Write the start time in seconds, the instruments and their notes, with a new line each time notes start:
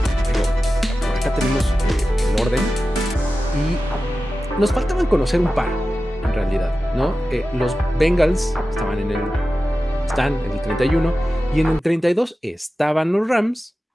0.03 808-style bass E1, grand piano E3 E4 F#4 G4 D5, supersaw synth G3 B3 D4 E4 B4, digital synth lead B4, soft synth lead E5, kick, closed hi-hat
0.25 closed hi-hat
0.35 soft synth lead E5, snare
0.44 closed hi-hat
0.63 soft synth lead E5, open hi-hat
0.83 snare, closed hi-hat
0.93 soft synth lead B4
1.01 grand piano E3 E4 F#4 G4 D5, closed hi-hat
1.10 grand piano E3 E4 F#4 G4 D5
1.21 soft synth lead E5, closed hi-hat
1.41 supersaw synth G3 B3 D4 E4 D5, digital synth lead D5, soft synth lead D5, closed hi-hat
1.58 808-style bass E1, grand piano E3 E4 F#4 G4, supersaw synth G3 B3 D4 E4 B4, digital synth lead B4, kick, closed hi-hat
1.62 grand piano D5
1.80 soft synth lead B4, closed hi-hat
1.90 kick, snare
1.99 closed hi-hat
2.09 soft synth lead A4
2.18 open hi-hat
2.38 soft synth lead A4, snare, closed hi-hat
2.56 grand piano E3 E4 F#4 G4 D5, supersaw synth G3 B3 D4 E4 B4, digital synth lead B4, closed hi-hat
2.65 grand piano E3 E4 F#4 G4
2.69 grand piano D5
2.76 closed hi-hat
2.96 supersaw synth G3 B3 D4 E4 A4, digital synth lead A4, closed hi-hat
3.01 closed hi-hat
3.06 closed hi-hat
3.10 grand piano E3 E4, closed hi-hat
3.15 808-style bass E1, string section D3 C4 G4, supersaw synth D4 G4 A4 C5 G5, grand piano G4 A4 C5, soft synth lead D5, downlifter
3.44 soft synth lead D5
3.73 soft synth lead D5
3.92 clap
4.02 soft synth lead B4
4.31 soft synth lead D5
4.51 supersaw synth D4 G4 A4 C5 A5, soft synth lead C5
4.68 808-style bass E1, grand piano E3 E4 F#4 A4, string section E3 A3 F#4, supersaw synth E4 F#4 A4 C5 F#5
4.72 grand piano C5
4.89 soft synth lead C5
5.09 closed hi-hat
5.19 soft synth lead B4
5.28 closed hi-hat
5.47 soft synth lead A4, clap, closed hi-hat
5.67 supersaw synth E4 F#4 A4 C5 A5
5.86 closed hi-hat
6.05 closed hi-hat
6.23 808-style bass E1, string section D3 G3 E4, grand piano E3 E4 G4 D5, supersaw synth E4 G4 B4 D5 G5, soft synth lead E5, closed hi-hat
6.44 closed hi-hat
6.54 soft synth lead E5
6.63 closed hi-hat
6.83 soft synth lead E5, closed hi-hat
7.02 clap, closed hi-hat
7.12 soft synth lead B4
7.21 closed hi-hat
7.41 soft synth lead E5, closed hi-hat
7.60 supersaw synth E4 G4 B4 D5 A5, soft synth lead D5, closed hi-hat
7.80 808-style bass E1, supersaw synth E4 G4 B4 D5 G5, closed hi-hat
7.99 soft synth lead B4, closed hi-hat
8.18 closed hi-hat
8.28 soft synth lead A4
8.38 closed hi-hat
8.57 soft synth lead A4, clap, closed hi-hat
8.76 supersaw synth E4 G4 B4 D5 G5, closed hi-hat
8.96 closed hi-hat
9.15 supersaw synth E4 G4 B4 D5 F#5, closed hi-hat
9.32 808-style bass E1, string section D3 C4 G4, grand piano E3 E4 G4 A4, supersaw synth D4 G4 A4 C5 G5, soft synth lead D5, closed hi-hat
9.37 grand piano C5
9.54 closed hi-hat
9.64 soft synth lead D5
9.73 closed hi-hat
9.92 soft synth lead D5, closed hi-hat
10.12 clap, closed hi-hat
10.22 soft synth lead B4
10.31 closed hi-hat
10.51 soft synth lead D5, closed hi-hat
10.70 supersaw synth D4 G4 A4 C5 A5, soft synth lead C5, closed hi-hat
10.87 808-style bass E1, grand piano E3 E4 F#4 A4, string section E3 A3 F#4, supersaw synth E4 F#4 A4 C5 F#5, closed hi-hat
10.91 grand piano C5
11.09 soft synth lead C5, closed hi-hat
11.28 closed hi-hat
11.38 soft synth lead B4
11.47 closed hi-hat
11.67 soft synth lead A4, clap, closed hi-hat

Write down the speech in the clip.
digo, por acá tenemos eh, el orden y nos faltaban conocer un par, en realidad, ¿no? Eh, los Bengals estaban en el, están en el 31 y en el 32 estaban los Rams,